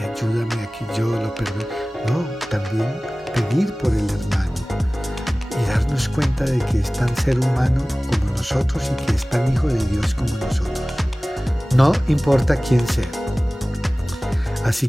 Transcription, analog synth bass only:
0, 0, Header, 1, 2, 480
1, 0, Start_track
1, 0, Tempo, 476190
1, 38, Time_signature, 4, 2, 24, 8
1, 14809, End_track
2, 0, Start_track
2, 0, Title_t, "Analog synth bass"
2, 0, Program_c, 0, 38
2, 4119, Note_on_c, 0, 32, 99
2, 4433, Note_off_c, 0, 32, 0
2, 4496, Note_on_c, 0, 29, 101
2, 4657, Note_off_c, 0, 29, 0
2, 4736, Note_on_c, 0, 32, 95
2, 4897, Note_off_c, 0, 32, 0
2, 4976, Note_on_c, 0, 32, 87
2, 5271, Note_off_c, 0, 32, 0
2, 5319, Note_on_c, 0, 32, 104
2, 5416, Note_off_c, 0, 32, 0
2, 5696, Note_on_c, 0, 32, 82
2, 5991, Note_off_c, 0, 32, 0
2, 6038, Note_on_c, 0, 32, 99
2, 6352, Note_off_c, 0, 32, 0
2, 6416, Note_on_c, 0, 29, 101
2, 6577, Note_off_c, 0, 29, 0
2, 6656, Note_on_c, 0, 32, 95
2, 6817, Note_off_c, 0, 32, 0
2, 6896, Note_on_c, 0, 32, 84
2, 7191, Note_off_c, 0, 32, 0
2, 7238, Note_on_c, 0, 32, 102
2, 7336, Note_off_c, 0, 32, 0
2, 7616, Note_on_c, 0, 37, 84
2, 7911, Note_off_c, 0, 37, 0
2, 7958, Note_on_c, 0, 37, 101
2, 8272, Note_off_c, 0, 37, 0
2, 8336, Note_on_c, 0, 35, 99
2, 8497, Note_off_c, 0, 35, 0
2, 8576, Note_on_c, 0, 37, 96
2, 8737, Note_off_c, 0, 37, 0
2, 8816, Note_on_c, 0, 37, 85
2, 9111, Note_off_c, 0, 37, 0
2, 9158, Note_on_c, 0, 37, 103
2, 9256, Note_off_c, 0, 37, 0
2, 9536, Note_on_c, 0, 27, 81
2, 9831, Note_off_c, 0, 27, 0
2, 9879, Note_on_c, 0, 27, 101
2, 10193, Note_off_c, 0, 27, 0
2, 10256, Note_on_c, 0, 37, 101
2, 10417, Note_off_c, 0, 37, 0
2, 10496, Note_on_c, 0, 27, 94
2, 10657, Note_off_c, 0, 27, 0
2, 10736, Note_on_c, 0, 27, 84
2, 11031, Note_off_c, 0, 27, 0
2, 11079, Note_on_c, 0, 27, 103
2, 11176, Note_off_c, 0, 27, 0
2, 11456, Note_on_c, 0, 32, 83
2, 11751, Note_off_c, 0, 32, 0
2, 11799, Note_on_c, 0, 32, 99
2, 12113, Note_off_c, 0, 32, 0
2, 12176, Note_on_c, 0, 29, 102
2, 12337, Note_off_c, 0, 29, 0
2, 12416, Note_on_c, 0, 32, 96
2, 12577, Note_off_c, 0, 32, 0
2, 12656, Note_on_c, 0, 32, 85
2, 12951, Note_off_c, 0, 32, 0
2, 12999, Note_on_c, 0, 32, 102
2, 13096, Note_off_c, 0, 32, 0
2, 13376, Note_on_c, 0, 32, 82
2, 13671, Note_off_c, 0, 32, 0
2, 13719, Note_on_c, 0, 32, 102
2, 14033, Note_off_c, 0, 32, 0
2, 14096, Note_on_c, 0, 29, 100
2, 14257, Note_off_c, 0, 29, 0
2, 14335, Note_on_c, 0, 32, 93
2, 14496, Note_off_c, 0, 32, 0
2, 14576, Note_on_c, 0, 32, 86
2, 14809, Note_off_c, 0, 32, 0
2, 14809, End_track
0, 0, End_of_file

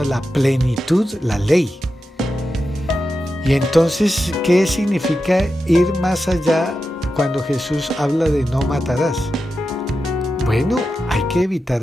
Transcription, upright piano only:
0, 0, Header, 1, 2, 480
1, 0, Start_track
1, 0, Tempo, 714286
1, 30, Time_signature, 4, 2, 24, 8
1, 7680, End_track
2, 0, Start_track
2, 0, Title_t, "Upright piano"
2, 0, Program_c, 0, 0
2, 0, Control_c, 0, 64, 127
2, 0, Note_on_c, 0, 54, 48
2, 0, Note_on_c, 0, 58, 47
2, 0, Note_on_c, 0, 60, 54
2, 122, Note_off_c, 0, 54, 0
2, 125, Note_off_c, 0, 58, 0
2, 126, Note_off_c, 0, 60, 0
2, 1473, Note_on_c, 0, 51, 53
2, 1474, Note_on_c, 0, 57, 47
2, 1477, Control_c, 0, 64, 0
2, 1481, Note_on_c, 0, 60, 55
2, 1578, Control_c, 0, 64, 127
2, 1927, Note_off_c, 0, 51, 0
2, 1928, Note_off_c, 0, 57, 0
2, 1931, Note_off_c, 0, 60, 0
2, 1941, Note_on_c, 0, 75, 101
2, 1949, Note_on_c, 0, 54, 54
2, 1953, Note_on_c, 0, 56, 51
2, 1957, Note_on_c, 0, 61, 60
2, 1960, Control_c, 0, 64, 0
2, 2087, Control_c, 0, 64, 127
2, 2280, Note_off_c, 0, 54, 0
2, 2282, Note_off_c, 0, 56, 0
2, 2285, Note_off_c, 0, 61, 0
2, 2425, Note_on_c, 0, 73, 89
2, 2440, Note_off_c, 0, 75, 0
2, 2906, Note_on_c, 0, 71, 97
2, 2909, Note_on_c, 0, 54, 49
2, 2916, Note_on_c, 0, 61, 58
2, 2918, Note_on_c, 0, 56, 49
2, 2921, Note_off_c, 0, 73, 0
2, 3125, Note_off_c, 0, 54, 0
2, 3129, Note_off_c, 0, 61, 0
2, 3130, Note_off_c, 0, 56, 0
2, 3361, Note_off_c, 0, 71, 0
2, 3383, Note_on_c, 0, 73, 86
2, 3637, Control_c, 0, 64, 0
2, 3735, Note_off_c, 0, 73, 0
2, 3747, Control_c, 0, 64, 127
2, 3864, Note_on_c, 0, 72, 89
2, 4320, Note_off_c, 0, 72, 0
2, 4346, Note_on_c, 0, 54, 52
2, 4347, Note_on_c, 0, 70, 81
2, 4350, Note_on_c, 0, 56, 49
2, 4352, Note_on_c, 0, 61, 48
2, 4355, Note_on_c, 0, 65, 57
2, 4802, Note_off_c, 0, 70, 0
2, 4829, Note_on_c, 0, 75, 91
2, 5041, Note_off_c, 0, 54, 0
2, 5043, Note_off_c, 0, 56, 0
2, 5044, Note_off_c, 0, 61, 0
2, 5046, Note_off_c, 0, 65, 0
2, 5522, Note_off_c, 0, 75, 0
2, 5780, Note_on_c, 0, 54, 50
2, 5783, Note_on_c, 0, 56, 47
2, 5788, Note_on_c, 0, 61, 47
2, 5790, Note_on_c, 0, 65, 54
2, 5797, Control_c, 0, 64, 0
2, 5916, Control_c, 0, 64, 127
2, 6030, Note_on_c, 0, 70, 83
2, 6433, Note_on_c, 0, 68, 76
2, 6442, Note_off_c, 0, 70, 0
2, 6478, Note_off_c, 0, 54, 0
2, 6479, Note_off_c, 0, 56, 0
2, 6482, Note_off_c, 0, 61, 0
2, 6483, Note_off_c, 0, 65, 0
2, 6514, Note_on_c, 0, 54, 43
2, 6516, Note_on_c, 0, 56, 39
2, 6516, Note_on_c, 0, 61, 39
2, 6517, Note_on_c, 0, 65, 49
2, 6728, Note_off_c, 0, 54, 0
2, 6729, Note_off_c, 0, 56, 0
2, 6729, Note_off_c, 0, 61, 0
2, 6730, Note_off_c, 0, 65, 0
2, 6750, Note_on_c, 0, 66, 88
2, 6761, Note_off_c, 0, 68, 0
2, 6997, Note_off_c, 0, 66, 0
2, 6998, Note_on_c, 0, 65, 75
2, 7238, Note_on_c, 0, 68, 92
2, 7241, Note_off_c, 0, 65, 0
2, 7474, Note_on_c, 0, 54, 51
2, 7478, Control_c, 0, 64, 0
2, 7481, Note_off_c, 0, 68, 0
2, 7481, Note_on_c, 0, 58, 43
2, 7483, Note_on_c, 0, 70, 90
2, 7485, Note_on_c, 0, 60, 53
2, 7608, Control_c, 0, 64, 127
2, 7680, Note_off_c, 0, 54, 0
2, 7680, Note_off_c, 0, 58, 0
2, 7680, Note_off_c, 0, 60, 0
2, 7680, Note_off_c, 0, 70, 0
2, 7680, End_track
0, 0, End_of_file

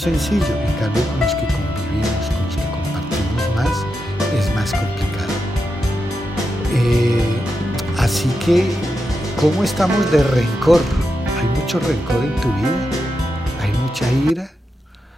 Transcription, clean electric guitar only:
0, 0, Header, 1, 2, 480
1, 0, Start_track
1, 0, Tempo, 543971
1, 1318, Time_signature, 4, 2, 24, 8
1, 12624, End_track
2, 0, Start_track
2, 0, Title_t, "Clean electric guitar"
2, 0, Program_c, 0, 27
2, 0, Note_on_c, 0, 50, 89
2, 0, Note_on_c, 0, 53, 60
2, 0, Note_on_c, 0, 57, 59
2, 112, Note_off_c, 0, 57, 0
2, 122, Note_on_c, 0, 57, 64
2, 360, Note_on_c, 0, 64, 70
2, 597, Note_off_c, 0, 53, 0
2, 600, Note_on_c, 0, 53, 57
2, 830, Note_off_c, 0, 57, 0
2, 841, Note_on_c, 0, 57, 60
2, 1068, Note_off_c, 0, 64, 0
2, 1078, Note_on_c, 0, 64, 65
2, 1314, Note_off_c, 0, 50, 0
2, 1318, Note_on_c, 0, 50, 92
2, 1546, Note_off_c, 0, 57, 0
2, 1556, Note_on_c, 0, 57, 60
2, 1791, Note_off_c, 0, 53, 0
2, 1795, Note_on_c, 0, 53, 61
2, 2024, Note_off_c, 0, 57, 0
2, 2035, Note_on_c, 0, 57, 62
2, 2265, Note_off_c, 0, 64, 0
2, 2276, Note_on_c, 0, 64, 73
2, 2511, Note_off_c, 0, 53, 0
2, 2514, Note_on_c, 0, 53, 64
2, 2742, Note_off_c, 0, 57, 0
2, 2753, Note_on_c, 0, 57, 66
2, 2981, Note_off_c, 0, 64, 0
2, 2992, Note_on_c, 0, 64, 65
2, 3229, Note_on_c, 0, 43, 82
2, 3279, Note_off_c, 0, 57, 0
2, 3279, Note_off_c, 0, 64, 0
2, 3471, Note_on_c, 0, 59, 64
2, 3497, Note_off_c, 0, 53, 0
2, 3710, Note_on_c, 0, 53, 64
2, 3945, Note_off_c, 0, 59, 0
2, 3948, Note_on_c, 0, 59, 60
2, 4189, Note_on_c, 0, 60, 71
2, 4215, Note_off_c, 0, 50, 0
2, 4309, Note_off_c, 0, 60, 0
2, 4309, Note_on_c, 0, 62, 63
2, 4425, Note_off_c, 0, 53, 0
2, 4428, Note_on_c, 0, 53, 61
2, 4667, Note_off_c, 0, 59, 0
2, 4670, Note_on_c, 0, 59, 59
2, 4896, Note_off_c, 0, 62, 0
2, 4907, Note_on_c, 0, 62, 65
2, 5136, Note_off_c, 0, 43, 0
2, 5147, Note_on_c, 0, 43, 86
2, 5381, Note_off_c, 0, 59, 0
2, 5385, Note_on_c, 0, 59, 61
2, 5622, Note_off_c, 0, 53, 0
2, 5626, Note_on_c, 0, 53, 65
2, 5865, Note_off_c, 0, 59, 0
2, 5868, Note_on_c, 0, 59, 57
2, 6100, Note_off_c, 0, 62, 0
2, 6103, Note_on_c, 0, 62, 70
2, 6343, Note_off_c, 0, 53, 0
2, 6346, Note_on_c, 0, 53, 63
2, 6582, Note_off_c, 0, 59, 0
2, 6586, Note_on_c, 0, 59, 59
2, 6823, Note_off_c, 0, 62, 0
2, 6827, Note_on_c, 0, 62, 61
2, 7054, Note_off_c, 0, 43, 0
2, 7065, Note_on_c, 0, 43, 75
2, 7302, Note_off_c, 0, 53, 0
2, 7305, Note_on_c, 0, 53, 59
2, 7332, Note_off_c, 0, 59, 0
2, 7544, Note_off_c, 0, 62, 0
2, 7548, Note_on_c, 0, 60, 67
2, 7669, Note_off_c, 0, 60, 0
2, 7669, Note_on_c, 0, 62, 56
2, 7789, Note_on_c, 0, 59, 55
2, 8026, Note_on_c, 0, 50, 67
2, 8254, Note_off_c, 0, 62, 0
2, 8264, Note_on_c, 0, 62, 60
2, 8496, Note_off_c, 0, 59, 0
2, 8506, Note_on_c, 0, 59, 60
2, 8733, Note_off_c, 0, 62, 0
2, 8744, Note_on_c, 0, 62, 62
2, 8980, Note_off_c, 0, 50, 0
2, 8984, Note_on_c, 0, 48, 82
2, 8990, Note_off_c, 0, 43, 0
2, 9035, Note_off_c, 0, 62, 0
2, 9037, Note_off_c, 0, 59, 0
2, 9038, Note_off_c, 0, 53, 0
2, 9224, Note_on_c, 0, 55, 52
2, 9466, Note_on_c, 0, 60, 59
2, 9704, Note_on_c, 0, 64, 62
2, 9945, Note_off_c, 0, 60, 0
2, 9948, Note_on_c, 0, 60, 61
2, 10189, Note_off_c, 0, 64, 0
2, 10193, Note_on_c, 0, 62, 61
2, 10312, Note_off_c, 0, 62, 0
2, 10312, Note_on_c, 0, 64, 54
2, 10665, Note_off_c, 0, 55, 0
2, 10676, Note_on_c, 0, 55, 54
2, 10906, Note_off_c, 0, 48, 0
2, 10917, Note_on_c, 0, 48, 81
2, 10964, Note_off_c, 0, 64, 0
2, 10965, Note_off_c, 0, 55, 0
2, 11156, Note_off_c, 0, 60, 0
2, 11159, Note_on_c, 0, 64, 53
2, 11398, Note_on_c, 0, 67, 58
2, 11519, Note_off_c, 0, 67, 0
2, 11519, Note_on_c, 0, 69, 49
2, 11639, Note_on_c, 0, 71, 60
2, 11873, Note_off_c, 0, 69, 0
2, 11884, Note_on_c, 0, 69, 61
2, 12120, Note_off_c, 0, 71, 0
2, 12123, Note_on_c, 0, 71, 65
2, 12353, Note_off_c, 0, 69, 0
2, 12364, Note_on_c, 0, 69, 57
2, 12600, Note_off_c, 0, 64, 0
2, 12624, Note_off_c, 0, 48, 0
2, 12624, Note_off_c, 0, 69, 0
2, 12624, Note_off_c, 0, 71, 0
2, 12624, End_track
0, 0, End_of_file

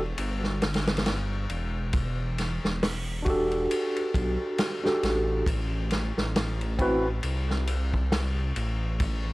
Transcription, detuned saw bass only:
0, 0, Header, 1, 2, 480
1, 0, Start_track
1, 0, Tempo, 882353
1, 1056, Time_signature, 4, 2, 24, 8
1, 5076, End_track
2, 0, Start_track
2, 0, Title_t, "Detuned saw bass"
2, 0, Program_c, 0, 39
2, 0, Note_on_c, 0, 28, 85
2, 77, Note_off_c, 0, 28, 0
2, 97, Note_on_c, 0, 31, 89
2, 797, Note_off_c, 0, 31, 0
2, 816, Note_on_c, 0, 28, 96
2, 1409, Note_off_c, 0, 28, 0
2, 1436, Note_on_c, 0, 28, 85
2, 1997, Note_off_c, 0, 28, 0
2, 2256, Note_on_c, 0, 35, 90
2, 2379, Note_off_c, 0, 35, 0
2, 2737, Note_on_c, 0, 33, 97
2, 2953, Note_off_c, 0, 33, 0
2, 2974, Note_on_c, 0, 33, 89
2, 3328, Note_off_c, 0, 33, 0
2, 3358, Note_on_c, 0, 33, 84
2, 3918, Note_off_c, 0, 33, 0
2, 3936, Note_on_c, 0, 36, 84
2, 4637, Note_off_c, 0, 36, 0
2, 4659, Note_on_c, 0, 33, 99
2, 5076, Note_off_c, 0, 33, 0
2, 5076, End_track
0, 0, End_of_file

